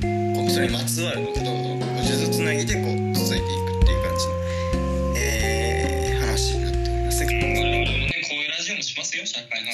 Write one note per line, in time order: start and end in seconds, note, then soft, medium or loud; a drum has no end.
0.01 0.67 G#2 medium
0.01 0.66 F4 loud
0.01 kick soft
0.01 ride medium
0.47 0.68 F#3 soft
0.47 0.68 C4 medium
0.47 0.68 F4 medium
0.47 ride soft
0.69 1.11 A#2 medium
0.69 kick soft
0.69 hi-hat pedal soft
0.69 ride medium
1.14 1.25 A#2 soft
1.14 1.39 G#4 medium
1.14 ride soft
1.36 2.01 C3 medium
1.36 kick soft
1.36 ride medium
1.40 1.84 F#4 medium
1.81 snare medium
1.81 ride soft
1.86 2.05 F#4 medium
2.02 2.68 A#2 medium
2.02 2.44 F#3 soft
2.02 2.44 C4 medium
2.02 2.45 F4 medium
2.02 kick soft
2.02 hi-hat pedal soft
2.02 ride medium
2.07 2.51 G#4 medium
2.47 ride soft
2.52 2.61 G#4 medium
2.69 3.35 G#2 medium
2.69 kick soft
2.69 ride soft
2.74 3.18 F#4 medium
3.14 3.36 F#3 medium
3.14 3.36 C4 medium
3.14 3.36 F4 medium
3.14 ride soft
3.19 3.87 A#4 medium
3.36 4.02 F#2 medium
3.36 kick soft
3.36 hi-hat pedal soft
3.36 ride medium
3.81 kick medium
3.81 ride medium
3.87 5.15 C5 loud
4.05 4.70 F2 medium
4.50 ride soft
4.72 5.37 C#2 medium
4.72 5.13 F#3 soft
4.72 5.13 C4 medium
4.72 5.13 F4 medium
4.72 kick soft
4.72 hi-hat pedal soft
4.72 ride medium
5.17 5.30 G#4 medium
5.17 ride soft
5.39 6.04 D#2 medium
5.39 6.56 G4 medium
5.39 kick soft
5.39 ride medium
5.83 6.04 D#3 medium
5.83 6.04 C#4 medium
5.83 6.05 G4 medium
5.83 6.05 C5 medium
5.83 ride soft
6.06 6.72 B1 medium
6.06 kick soft
6.06 hi-hat pedal soft
6.06 ride medium
6.51 7.83 F4 medium
6.51 ride soft
6.73 7.39 A#1 medium
6.73 kick soft
6.73 ride medium
7.18 ride soft
7.40 8.06 G#1 medium
7.40 8.08 D#3 soft
7.40 8.08 C#4 medium
7.40 8.09 G4 medium
7.40 8.09 C5 medium
7.40 kick soft
7.40 hi-hat pedal soft
7.40 ride medium
7.86 snare soft
7.86 ride soft
8.08 kick soft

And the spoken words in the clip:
こうそれにまつわるのがどんどんどんどんこう数珠つなぎでこうついていくっていう感じの、えー話になっておりますね。ね、こういうラジオもしますよ、社会派のね。